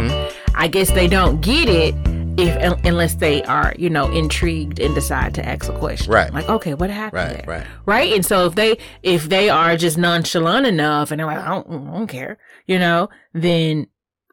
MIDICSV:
0, 0, Header, 1, 4, 480
1, 0, Start_track
1, 0, Key_signature, 2, "major"
1, 0, Tempo, 789681
1, 1249, Time_signature, 4, 2, 24, 8
1, 7794, End_track
2, 0, Start_track
2, 0, Title_t, "Clean electric guitar"
2, 0, Program_c, 0, 27
2, 51, Note_on_c, 0, 66, 86
2, 55, Note_on_c, 0, 69, 90
2, 58, Note_on_c, 0, 74, 102
2, 160, Note_off_c, 0, 66, 0
2, 162, Note_off_c, 0, 69, 0
2, 164, Note_off_c, 0, 74, 0
2, 529, Note_on_c, 0, 66, 70
2, 534, Note_on_c, 0, 69, 76
2, 538, Note_on_c, 0, 74, 87
2, 640, Note_off_c, 0, 66, 0
2, 642, Note_off_c, 0, 69, 0
2, 644, Note_off_c, 0, 74, 0
2, 1006, Note_on_c, 0, 66, 90
2, 1012, Note_on_c, 0, 69, 89
2, 1016, Note_on_c, 0, 74, 90
2, 1118, Note_off_c, 0, 66, 0
2, 1121, Note_off_c, 0, 69, 0
2, 1123, Note_off_c, 0, 74, 0
2, 1489, Note_on_c, 0, 67, 85
2, 1493, Note_on_c, 0, 71, 87
2, 1496, Note_on_c, 0, 76, 94
2, 1599, Note_off_c, 0, 67, 0
2, 1602, Note_off_c, 0, 71, 0
2, 1603, Note_off_c, 0, 76, 0
2, 1966, Note_on_c, 0, 67, 85
2, 1970, Note_on_c, 0, 71, 90
2, 1975, Note_on_c, 0, 76, 89
2, 2078, Note_off_c, 0, 67, 0
2, 2080, Note_off_c, 0, 71, 0
2, 2082, Note_off_c, 0, 76, 0
2, 2447, Note_on_c, 0, 64, 76
2, 2451, Note_on_c, 0, 69, 69
2, 2454, Note_on_c, 0, 73, 77
2, 2558, Note_off_c, 0, 64, 0
2, 2560, Note_off_c, 0, 69, 0
2, 2562, Note_off_c, 0, 73, 0
2, 2927, Note_on_c, 0, 64, 83
2, 2931, Note_on_c, 0, 69, 84
2, 2935, Note_on_c, 0, 73, 101
2, 3039, Note_off_c, 0, 64, 0
2, 3041, Note_off_c, 0, 69, 0
2, 3042, Note_off_c, 0, 73, 0
2, 3409, Note_on_c, 0, 66, 89
2, 3415, Note_on_c, 0, 69, 82
2, 3418, Note_on_c, 0, 74, 87
2, 3520, Note_off_c, 0, 66, 0
2, 3523, Note_off_c, 0, 69, 0
2, 3524, Note_off_c, 0, 74, 0
2, 3888, Note_on_c, 0, 66, 76
2, 3892, Note_on_c, 0, 69, 91
2, 3896, Note_on_c, 0, 74, 93
2, 3999, Note_off_c, 0, 66, 0
2, 4001, Note_off_c, 0, 69, 0
2, 4003, Note_off_c, 0, 74, 0
2, 4370, Note_on_c, 0, 66, 89
2, 4375, Note_on_c, 0, 69, 79
2, 4379, Note_on_c, 0, 74, 90
2, 4480, Note_off_c, 0, 66, 0
2, 4483, Note_off_c, 0, 69, 0
2, 4484, Note_off_c, 0, 74, 0
2, 4852, Note_on_c, 0, 66, 70
2, 4855, Note_on_c, 0, 69, 81
2, 4859, Note_on_c, 0, 74, 87
2, 4961, Note_off_c, 0, 66, 0
2, 4963, Note_off_c, 0, 69, 0
2, 4965, Note_off_c, 0, 74, 0
2, 5332, Note_on_c, 0, 67, 74
2, 5335, Note_on_c, 0, 71, 96
2, 5340, Note_on_c, 0, 76, 93
2, 5441, Note_off_c, 0, 67, 0
2, 5443, Note_off_c, 0, 71, 0
2, 5445, Note_off_c, 0, 76, 0
2, 5813, Note_on_c, 0, 67, 74
2, 5816, Note_on_c, 0, 71, 77
2, 5820, Note_on_c, 0, 76, 86
2, 5922, Note_off_c, 0, 67, 0
2, 5923, Note_off_c, 0, 71, 0
2, 5925, Note_off_c, 0, 76, 0
2, 6290, Note_on_c, 0, 64, 75
2, 6294, Note_on_c, 0, 69, 68
2, 6298, Note_on_c, 0, 73, 87
2, 6400, Note_off_c, 0, 64, 0
2, 6402, Note_off_c, 0, 69, 0
2, 6404, Note_off_c, 0, 73, 0
2, 6770, Note_on_c, 0, 64, 79
2, 6774, Note_on_c, 0, 69, 94
2, 6777, Note_on_c, 0, 73, 88
2, 6880, Note_off_c, 0, 64, 0
2, 6882, Note_off_c, 0, 69, 0
2, 6884, Note_off_c, 0, 73, 0
2, 7794, End_track
3, 0, Start_track
3, 0, Title_t, "Fingered electric bass"
3, 0, Program_c, 1, 33
3, 0, Note_on_c, 1, 38, 87
3, 132, Note_off_c, 1, 38, 0
3, 538, Note_on_c, 1, 35, 79
3, 745, Note_off_c, 1, 35, 0
3, 770, Note_on_c, 1, 33, 87
3, 981, Note_off_c, 1, 33, 0
3, 1018, Note_on_c, 1, 38, 91
3, 1225, Note_off_c, 1, 38, 0
3, 1253, Note_on_c, 1, 40, 114
3, 1462, Note_off_c, 1, 40, 0
3, 1498, Note_on_c, 1, 35, 77
3, 1705, Note_off_c, 1, 35, 0
3, 1733, Note_on_c, 1, 40, 85
3, 2052, Note_off_c, 1, 40, 0
3, 2457, Note_on_c, 1, 37, 102
3, 2665, Note_off_c, 1, 37, 0
3, 2692, Note_on_c, 1, 40, 83
3, 2902, Note_off_c, 1, 40, 0
3, 2939, Note_on_c, 1, 37, 88
3, 3146, Note_off_c, 1, 37, 0
3, 3174, Note_on_c, 1, 38, 110
3, 3383, Note_off_c, 1, 38, 0
3, 3417, Note_on_c, 1, 33, 83
3, 3625, Note_off_c, 1, 33, 0
3, 3653, Note_on_c, 1, 38, 87
3, 3972, Note_off_c, 1, 38, 0
3, 4380, Note_on_c, 1, 35, 75
3, 4587, Note_off_c, 1, 35, 0
3, 4614, Note_on_c, 1, 33, 93
3, 4823, Note_off_c, 1, 33, 0
3, 4858, Note_on_c, 1, 38, 86
3, 5065, Note_off_c, 1, 38, 0
3, 5094, Note_on_c, 1, 28, 100
3, 5303, Note_off_c, 1, 28, 0
3, 5338, Note_on_c, 1, 31, 87
3, 5545, Note_off_c, 1, 31, 0
3, 5574, Note_on_c, 1, 35, 80
3, 5892, Note_off_c, 1, 35, 0
3, 6302, Note_on_c, 1, 33, 82
3, 6507, Note_off_c, 1, 33, 0
3, 6532, Note_on_c, 1, 40, 83
3, 6742, Note_off_c, 1, 40, 0
3, 6781, Note_on_c, 1, 31, 85
3, 6987, Note_off_c, 1, 31, 0
3, 7794, End_track
4, 0, Start_track
4, 0, Title_t, "Drums"
4, 53, Note_on_c, 9, 42, 82
4, 114, Note_off_c, 9, 42, 0
4, 181, Note_on_c, 9, 42, 59
4, 241, Note_off_c, 9, 42, 0
4, 289, Note_on_c, 9, 42, 92
4, 290, Note_on_c, 9, 36, 104
4, 350, Note_off_c, 9, 42, 0
4, 351, Note_off_c, 9, 36, 0
4, 529, Note_on_c, 9, 42, 64
4, 589, Note_off_c, 9, 42, 0
4, 654, Note_on_c, 9, 42, 47
4, 714, Note_off_c, 9, 42, 0
4, 767, Note_on_c, 9, 36, 108
4, 771, Note_on_c, 9, 37, 112
4, 772, Note_on_c, 9, 42, 85
4, 827, Note_off_c, 9, 36, 0
4, 832, Note_off_c, 9, 37, 0
4, 833, Note_off_c, 9, 42, 0
4, 1009, Note_on_c, 9, 46, 72
4, 1070, Note_off_c, 9, 46, 0
4, 1127, Note_on_c, 9, 42, 57
4, 1187, Note_off_c, 9, 42, 0
4, 1249, Note_on_c, 9, 36, 111
4, 1251, Note_on_c, 9, 42, 92
4, 1310, Note_off_c, 9, 36, 0
4, 1312, Note_off_c, 9, 42, 0
4, 1485, Note_on_c, 9, 42, 65
4, 1546, Note_off_c, 9, 42, 0
4, 1612, Note_on_c, 9, 42, 44
4, 1673, Note_off_c, 9, 42, 0
4, 1728, Note_on_c, 9, 36, 127
4, 1733, Note_on_c, 9, 37, 127
4, 1733, Note_on_c, 9, 42, 100
4, 1789, Note_off_c, 9, 36, 0
4, 1793, Note_off_c, 9, 37, 0
4, 1794, Note_off_c, 9, 42, 0
4, 1973, Note_on_c, 9, 42, 82
4, 2034, Note_off_c, 9, 42, 0
4, 2101, Note_on_c, 9, 42, 58
4, 2162, Note_off_c, 9, 42, 0
4, 2209, Note_on_c, 9, 42, 92
4, 2211, Note_on_c, 9, 36, 103
4, 2270, Note_off_c, 9, 42, 0
4, 2272, Note_off_c, 9, 36, 0
4, 2450, Note_on_c, 9, 42, 70
4, 2510, Note_off_c, 9, 42, 0
4, 2574, Note_on_c, 9, 42, 50
4, 2635, Note_off_c, 9, 42, 0
4, 2688, Note_on_c, 9, 36, 114
4, 2692, Note_on_c, 9, 37, 113
4, 2693, Note_on_c, 9, 42, 89
4, 2749, Note_off_c, 9, 36, 0
4, 2753, Note_off_c, 9, 37, 0
4, 2754, Note_off_c, 9, 42, 0
4, 2931, Note_on_c, 9, 46, 84
4, 2991, Note_off_c, 9, 46, 0
4, 3048, Note_on_c, 9, 42, 56
4, 3108, Note_off_c, 9, 42, 0
4, 3170, Note_on_c, 9, 36, 114
4, 3171, Note_on_c, 9, 42, 89
4, 3231, Note_off_c, 9, 36, 0
4, 3232, Note_off_c, 9, 42, 0
4, 3406, Note_on_c, 9, 42, 69
4, 3467, Note_off_c, 9, 42, 0
4, 3534, Note_on_c, 9, 42, 40
4, 3594, Note_off_c, 9, 42, 0
4, 3649, Note_on_c, 9, 36, 121
4, 3652, Note_on_c, 9, 37, 123
4, 3653, Note_on_c, 9, 42, 99
4, 3710, Note_off_c, 9, 36, 0
4, 3713, Note_off_c, 9, 37, 0
4, 3713, Note_off_c, 9, 42, 0
4, 3894, Note_on_c, 9, 42, 83
4, 3955, Note_off_c, 9, 42, 0
4, 4020, Note_on_c, 9, 42, 54
4, 4081, Note_off_c, 9, 42, 0
4, 4130, Note_on_c, 9, 42, 88
4, 4132, Note_on_c, 9, 36, 114
4, 4191, Note_off_c, 9, 42, 0
4, 4193, Note_off_c, 9, 36, 0
4, 4370, Note_on_c, 9, 42, 65
4, 4431, Note_off_c, 9, 42, 0
4, 4495, Note_on_c, 9, 42, 51
4, 4556, Note_off_c, 9, 42, 0
4, 4608, Note_on_c, 9, 36, 108
4, 4612, Note_on_c, 9, 37, 105
4, 4613, Note_on_c, 9, 42, 89
4, 4669, Note_off_c, 9, 36, 0
4, 4672, Note_off_c, 9, 37, 0
4, 4674, Note_off_c, 9, 42, 0
4, 4849, Note_on_c, 9, 46, 84
4, 4910, Note_off_c, 9, 46, 0
4, 4967, Note_on_c, 9, 42, 60
4, 5028, Note_off_c, 9, 42, 0
4, 5091, Note_on_c, 9, 36, 116
4, 5091, Note_on_c, 9, 42, 95
4, 5151, Note_off_c, 9, 36, 0
4, 5152, Note_off_c, 9, 42, 0
4, 5326, Note_on_c, 9, 42, 65
4, 5386, Note_off_c, 9, 42, 0
4, 5453, Note_on_c, 9, 42, 43
4, 5513, Note_off_c, 9, 42, 0
4, 5570, Note_on_c, 9, 36, 112
4, 5574, Note_on_c, 9, 37, 114
4, 5574, Note_on_c, 9, 42, 91
4, 5630, Note_off_c, 9, 36, 0
4, 5634, Note_off_c, 9, 37, 0
4, 5635, Note_off_c, 9, 42, 0
4, 5814, Note_on_c, 9, 42, 76
4, 5875, Note_off_c, 9, 42, 0
4, 5941, Note_on_c, 9, 42, 54
4, 6002, Note_off_c, 9, 42, 0
4, 6052, Note_on_c, 9, 42, 94
4, 6053, Note_on_c, 9, 36, 106
4, 6112, Note_off_c, 9, 42, 0
4, 6113, Note_off_c, 9, 36, 0
4, 6291, Note_on_c, 9, 42, 64
4, 6352, Note_off_c, 9, 42, 0
4, 6415, Note_on_c, 9, 42, 51
4, 6476, Note_off_c, 9, 42, 0
4, 6528, Note_on_c, 9, 36, 107
4, 6531, Note_on_c, 9, 37, 113
4, 6532, Note_on_c, 9, 42, 92
4, 6589, Note_off_c, 9, 36, 0
4, 6592, Note_off_c, 9, 37, 0
4, 6593, Note_off_c, 9, 42, 0
4, 6769, Note_on_c, 9, 46, 76
4, 6830, Note_off_c, 9, 46, 0
4, 6887, Note_on_c, 9, 42, 54
4, 6948, Note_off_c, 9, 42, 0
4, 7794, End_track
0, 0, End_of_file